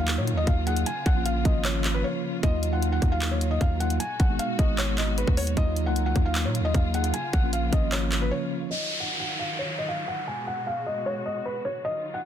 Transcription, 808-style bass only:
Already playing: D#2
0.18 A#2
0.32 D#2
0.47 D#2
1.06 A#1
1.45 G#1
2.43 D#2
3.02 D#2
3.61 D#2
4.20 G#1
4.59 G#1
5.28 D#2
5.57 D#2
5.86 C#2
6.16 D#2
6.45 A#2
6.60 D#2
6.74 D#2
7.33 A#1
7.73 G#1

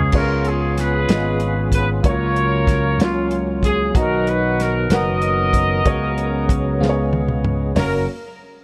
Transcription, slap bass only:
0.13 C#2
1.09 G#1
2.04 C#2
2.99 C#2
3.95 B1
4.90 F#1
5.86 C#2
6.80 C#2
7.77 F#1

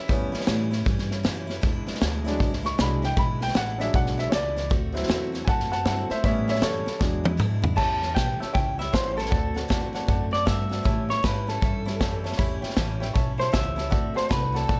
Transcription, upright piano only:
0.09 G3 B3 C#4
2.26 F#3 G#3 D4
2.66 C#6
2.79 F#3 G#3 D4 B5
3.05 G5
3.19 B5
3.43 G5
3.57 F#5
3.78 F#3 G#3 D4 E5
3.95 F#5
4.19 E5
4.29 C#5 D5
4.94 F#3 C4 E4
5.45 F#5 G#5
5.49 A5
5.72 F#5 A5
5.85 F#3 C4 E4 F#5 A5
6.11 C5 E5
6.22 G3 B3 C#4 C#5 E5
6.49 C#5 E5
6.62 A4 C#5
6.99 F#3 G#3 D4
7.77 C#5 E5 A5
8.01 C#5 E5 A5
8.16 C#5 E5 A5
8.40 C#5 E5 A5
8.53 C#5 E5 A5
8.78 C#5 E5 B5
8.92 C#5 E5 F#5
9.16 C#5 E5 A5
9.30 D5 F#5 A5
9.56 D5 F#5 A5
9.70 D5 F#5 A5
9.94 D5 F#5 A5
10.08 D5 F#5 A5
10.33 D5 F#5 A5
10.47 D5 F#5 A5
10.71 D5 F#5 A5
10.85 C#5 E5 A5
11.09 C#5 E5 B5
11.24 C#5 E5 A5
11.47 C#5 E5 A5
11.62 C#5 E5 A5
11.86 C#5 E5 A5
12.00 C#5 E5 A5
12.24 C#5 E5 A5
12.37 C#5 E5 B5
12.61 C#5 E5 G5
12.75 C#5 E5 A5
13.00 C#5 E5 G5
13.13 C#5 E5 A5
13.38 C#5 E5 A5
13.52 C#5 E5 A5
13.76 C#5 E5 A5
13.90 D5 F#5 A5
14.14 D5 F#5 A5
14.29 D5 F#5 A5
14.54 D5 F#5 A5
14.68 D5 F#5 A5

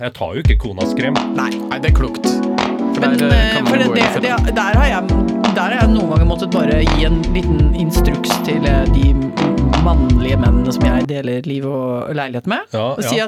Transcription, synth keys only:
0.79 G#3 B3 C#4 E4
2.23 G#3 B3 C#4 F#4
2.78 G3 A#3 C#4 E4
3.65 G3 A#3 C#4 E4
4.73 G3 A#3 C#4 E4
5.09 G3 A#3 C#4 E4
5.80 F3 A3 B3 E4
6.51 F3 A3 B3 E4
7.95 F3 A3 B3 F4
8.50 F3 A3 B3 E4
9.37 G3 B3 D4 E4
10.44 G3 B3 D4 E4
10.80 G3 B3 D4 E4

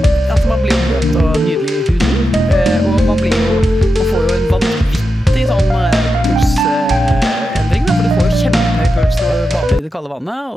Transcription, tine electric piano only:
0.04 D5
0.47 C5
0.90 A#4
1.02 D#3 A#3 D4
1.34 A4
1.56 G4
2.00 G#3 A#3 E4
2.34 D#5
2.53 D5
2.65 G3 A#3 D#4
2.99 C5
3.31 A#4
3.50 A4
3.83 G4
3.96 A4
4.15 A#4
5.27 C5
5.46 C#5 D5
5.70 F5
5.92 D#5
6.15 F5
6.24 G3 C4 D4
6.36 G5
6.58 A5
6.91 G5
7.87 F3 G3 D4 F5
8.11 D#5
8.33 D5
8.54 F5
8.97 D#5
9.19 D5
9.63 B4

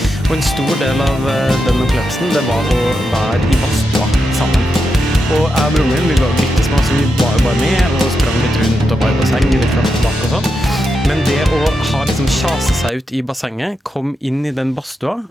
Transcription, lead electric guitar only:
0.47 G4
0.68 C5
1.08 E5
1.28 D5
1.50 C5
1.90 A#4
2.09 D5
2.31 D5
2.51 C5
10.44 A5
10.66 G#5
10.77 G5
10.86 F5
10.95 G5
11.05 F5
11.15 D5
11.26 C5
11.36 D5
11.45 C5
11.66 D5
12.47 A4
12.67 C5

